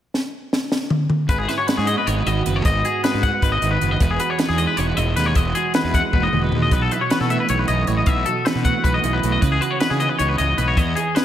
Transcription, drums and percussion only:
0.14 snare medium
0.53 snare medium
0.72 snare medium
0.90 mid tom medium
1.10 mid tom medium
1.29 kick medium
1.29 closed hi-hat medium
1.49 snare soft
1.49 closed hi-hat soft
1.68 snare medium
1.68 closed hi-hat medium
1.87 closed hi-hat medium
2.07 closed hi-hat medium
2.27 closed hi-hat medium
2.46 closed hi-hat medium
2.65 kick medium
2.65 closed hi-hat medium
2.85 closed hi-hat medium
3.04 snare medium
3.04 closed hi-hat medium
3.23 kick medium
3.23 closed hi-hat soft
3.42 kick medium
3.42 closed hi-hat medium
3.62 closed hi-hat medium
3.81 closed hi-hat soft
4.00 kick medium
4.00 closed hi-hat medium
4.20 closed hi-hat medium
4.39 snare medium
4.39 closed hi-hat medium
4.58 closed hi-hat soft
4.77 closed hi-hat medium
4.97 closed hi-hat medium
5.17 snare soft
5.17 closed hi-hat medium
5.35 kick medium
5.35 closed hi-hat medium
5.55 closed hi-hat medium
5.74 snare medium
5.74 closed hi-hat medium
5.94 kick medium
5.94 closed hi-hat medium
6.13 kick medium
6.13 high tom soft
6.33 mid tom medium
6.52 floor tom medium
6.71 kick medium
6.71 closed hi-hat medium
6.91 closed hi-hat soft
7.10 snare medium
7.10 closed hi-hat medium
7.30 closed hi-hat soft
7.49 closed hi-hat medium
7.68 closed hi-hat soft
7.87 closed hi-hat soft
8.06 kick medium
8.06 closed hi-hat medium
8.26 closed hi-hat medium
8.46 snare medium
8.46 closed hi-hat medium
8.65 kick medium
8.65 closed hi-hat medium
8.84 kick medium
8.84 closed hi-hat medium
9.04 closed hi-hat medium
9.23 closed hi-hat medium
9.42 kick medium
9.42 closed hi-hat medium
9.62 closed hi-hat medium
9.80 snare medium
9.80 closed hi-hat medium
10.00 closed hi-hat medium
10.19 closed hi-hat medium
10.38 closed hi-hat medium
10.58 closed hi-hat soft
10.77 kick medium
10.77 closed hi-hat medium
10.96 closed hi-hat medium
11.16 snare medium
11.16 closed hi-hat medium

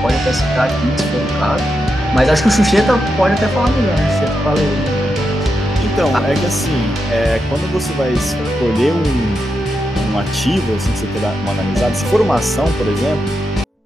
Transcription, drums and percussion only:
0.09 kick loud
0.09 crash loud
0.39 kick medium
0.39 ride medium
0.69 ride medium
0.99 snare loud
0.99 ride loud
1.29 ride medium
1.58 ride medium
1.88 kick loud
1.88 ride loud
2.17 kick medium
2.17 ride medium
2.47 ride medium
2.77 snare loud
2.77 ride medium
3.07 ride medium
3.37 ride medium
3.66 kick loud
3.66 ride loud
3.97 kick medium
3.97 ride medium
4.27 ride medium
4.56 snare loud
4.56 ride medium
4.86 ride medium
5.16 ride medium
5.46 kick loud
5.46 ride loud
5.76 kick medium
5.76 ride medium
6.06 ride medium
6.36 snare loud
6.36 ride loud
6.66 ride medium
6.96 ride medium
7.25 kick medium
7.25 closed hi-hat medium
7.55 closed hi-hat soft
7.85 closed hi-hat soft
8.15 kick medium
8.15 snare medium
8.15 closed hi-hat medium
8.45 closed hi-hat soft
8.75 closed hi-hat soft
9.05 kick medium
9.05 closed hi-hat medium
9.35 closed hi-hat medium
9.66 closed hi-hat medium
9.96 kick medium
9.96 snare medium
9.96 closed hi-hat medium
10.26 closed hi-hat medium
10.57 closed hi-hat medium
10.86 kick loud
10.86 closed hi-hat medium
11.17 closed hi-hat medium
11.47 closed hi-hat soft
11.76 kick medium
11.76 snare medium
11.76 closed hi-hat medium
12.06 closed hi-hat soft
12.37 closed hi-hat medium
12.66 kick medium
12.66 closed hi-hat medium
12.97 closed hi-hat medium
13.27 closed hi-hat soft
13.56 kick medium
13.56 snare medium
13.56 closed hi-hat medium

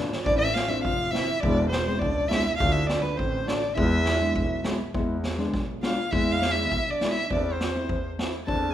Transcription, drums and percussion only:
0.13 snare medium
0.26 kick medium
0.56 snare medium
0.85 kick medium
1.14 snare medium
1.43 kick medium
1.72 snare medium
2.02 kick medium
2.31 snare medium
2.60 kick medium
2.89 snare medium
3.19 kick medium
3.48 snare medium
3.78 kick medium
4.05 snare medium
4.36 kick medium
4.64 snare medium
4.94 kick medium
5.24 snare medium
5.40 snare soft
5.54 kick medium
5.54 snare soft
5.83 snare medium
6.13 kick medium
6.42 snare medium
6.72 kick medium
7.01 snare medium
7.31 kick medium
7.61 snare medium
7.89 kick medium
8.19 snare medium
8.48 kick medium

